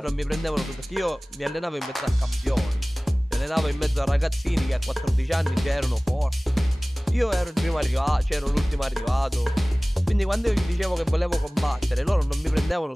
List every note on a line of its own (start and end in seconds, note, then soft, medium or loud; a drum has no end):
0.08 1.57 F1 medium
0.08 shaker soft
0.22 shaker soft
0.32 snare medium
0.32 shaker medium
0.47 shaker soft
0.57 snare loud
0.57 shaker soft
0.72 shaker soft
0.83 shaker medium
0.96 cross-stick medium
0.96 shaker soft
1.08 shaker soft
1.22 shaker soft
1.33 shaker medium
1.46 cross-stick medium
1.46 shaker soft
1.82 clap medium
1.96 clap medium
2.07 2.40 A#1 loud
2.07 kick loud
2.07 closed hi-hat medium
2.07 crash loud
2.07 shaker medium
2.07 shaker soft
2.21 closed hi-hat soft
2.21 shaker soft
2.32 open hi-hat loud
2.32 shaker medium
2.46 3.03 A#1 loud
2.46 snare soft
2.46 shaker soft
2.57 kick loud
2.57 snare loud
2.57 closed hi-hat medium
2.57 shaker medium
2.57 shaker soft
2.71 closed hi-hat medium
2.71 shaker soft
2.82 open hi-hat loud
2.82 shaker medium
2.96 snare medium
2.96 closed hi-hat medium
2.96 shaker soft
3.07 kick loud
3.07 closed hi-hat medium
3.07 shaker medium
3.07 shaker soft
3.32 3.43 G#1 medium
3.32 cross-stick medium
3.32 open hi-hat loud
3.32 shaker medium
3.47 shaker soft
3.57 kick loud
3.57 snare loud
3.57 closed hi-hat medium
3.57 shaker medium
3.57 shaker soft
3.71 closed hi-hat soft
3.71 shaker soft
3.82 4.01 A#1 loud
3.82 open hi-hat medium
3.82 shaker medium
3.96 closed hi-hat soft
3.96 shaker soft
4.07 4.40 A#1 loud
4.07 kick loud
4.07 closed hi-hat medium
4.07 shaker medium
4.07 shaker soft
4.21 closed hi-hat soft
4.21 shaker soft
4.32 open hi-hat loud
4.32 shaker medium
4.46 5.03 A#1 medium
4.46 snare soft
4.46 shaker soft
4.57 kick loud
4.57 snare loud
4.57 closed hi-hat medium
4.57 shaker medium
4.57 shaker soft
4.71 closed hi-hat medium
4.71 shaker soft
4.82 open hi-hat loud
4.82 shaker medium
4.96 cross-stick medium
4.96 closed hi-hat medium
4.96 shaker soft
5.07 5.18 A#1 medium
5.07 kick loud
5.07 closed hi-hat medium
5.07 open hi-hat medium
5.07 shaker soft
5.32 5.59 F2 medium
5.32 open hi-hat loud
5.32 shaker medium
5.46 cross-stick medium
5.46 snare soft
5.46 shaker soft
5.57 5.76 G#1 medium
5.57 kick loud
5.57 snare loud
5.57 closed hi-hat medium
5.57 shaker medium
5.57 shaker soft
5.71 closed hi-hat soft
5.71 shaker soft
5.82 6.01 C2 medium
5.82 open hi-hat loud
5.82 shaker medium
5.96 closed hi-hat soft
5.96 shaker soft
6.07 6.40 C2 loud
6.07 kick loud
6.07 closed hi-hat medium
6.07 shaker medium
6.07 shaker soft
6.21 closed hi-hat soft
6.21 shaker soft
6.32 open hi-hat loud
6.32 shaker medium
6.46 7.03 C2 loud
6.46 snare soft
6.46 shaker soft
6.57 kick loud
6.57 snare loud
6.57 closed hi-hat medium
6.57 shaker medium
6.57 shaker soft
6.71 closed hi-hat soft
6.71 shaker soft
6.82 open hi-hat loud
6.82 shaker medium
6.96 snare medium
6.96 closed hi-hat medium
6.96 shaker soft
7.07 kick loud
7.07 closed hi-hat medium
7.07 shaker medium
7.07 shaker soft
7.32 7.43 A#1 medium
7.32 cross-stick medium
7.32 open hi-hat loud
7.32 shaker medium
7.47 shaker soft
7.57 kick loud
7.57 snare loud
7.57 closed hi-hat medium
7.57 shaker medium
7.57 shaker soft
7.71 closed hi-hat soft
7.71 shaker soft
7.82 8.01 C2 loud
7.82 open hi-hat loud
7.82 shaker medium
7.96 closed hi-hat soft
7.96 shaker soft
8.07 8.40 F1 loud
8.07 kick loud
8.07 closed hi-hat medium
8.07 shaker medium
8.07 shaker soft
8.21 closed hi-hat soft
8.21 shaker soft
8.32 open hi-hat loud
8.32 shaker medium
8.46 9.03 F1 medium
8.46 snare soft
8.46 shaker soft
8.57 kick loud
8.57 snare loud
8.57 closed hi-hat medium
8.57 shaker medium
8.57 shaker soft
8.71 closed hi-hat medium
8.71 shaker soft
8.82 open hi-hat loud
8.82 shaker medium
8.96 cross-stick medium
8.96 closed hi-hat medium
8.96 shaker soft
9.07 9.18 F1 medium
9.07 kick loud
9.07 closed hi-hat medium
9.07 open hi-hat medium
9.07 shaker soft
9.22 shaker soft
9.32 9.65 C2 medium
9.32 open hi-hat loud
9.32 shaker medium
9.46 cross-stick medium
9.46 snare soft
9.46 shaker soft
9.57 kick loud
9.57 snare loud
9.57 closed hi-hat medium
9.57 shaker medium
9.57 shaker soft
9.71 9.84 C2 medium
9.71 closed hi-hat soft
9.71 shaker soft
9.82 9.93 F1 loud
9.82 open hi-hat medium
9.82 shaker medium
9.96 10.04 F2 loud
9.96 closed hi-hat soft
9.96 shaker soft
10.07 10.40 A#1 loud
10.07 kick loud
10.07 closed hi-hat medium
10.07 shaker medium
10.07 shaker soft
10.21 closed hi-hat soft
10.21 shaker soft
10.33 open hi-hat loud
10.33 shaker medium
10.46 11.03 A#1 loud
10.46 snare soft
10.46 shaker soft
10.57 kick loud
10.57 snare loud
10.57 closed hi-hat medium
10.57 shaker medium
10.57 shaker soft
10.72 closed hi-hat soft
10.72 shaker soft
10.83 open hi-hat loud
10.83 shaker medium
10.96 snare medium
10.96 closed hi-hat medium
10.96 shaker soft
11.07 kick loud
11.07 closed hi-hat medium
11.07 shaker medium
11.07 shaker soft
11.32 11.43 G#1 medium
11.32 cross-stick medium
11.32 open hi-hat loud
11.32 shaker medium
11.47 shaker soft
11.57 kick loud
11.57 snare loud
11.57 closed hi-hat medium
11.57 shaker medium
11.57 shaker soft
11.71 closed hi-hat soft
11.71 shaker soft
11.82 12.01 A#1 loud
11.82 open hi-hat medium
11.82 shaker medium
11.96 closed hi-hat soft
11.96 shaker soft
12.07 12.40 A#1 loud
12.07 kick loud
12.07 closed hi-hat medium
12.07 shaker medium
12.07 shaker soft
12.21 closed hi-hat soft
12.21 shaker soft
12.32 open hi-hat loud
12.32 shaker medium
12.46 12.71 A#1 loud
12.46 snare soft
12.46 shaker soft
12.57 kick loud
12.57 snare loud
12.57 closed hi-hat medium
12.57 shaker medium
12.57 shaker soft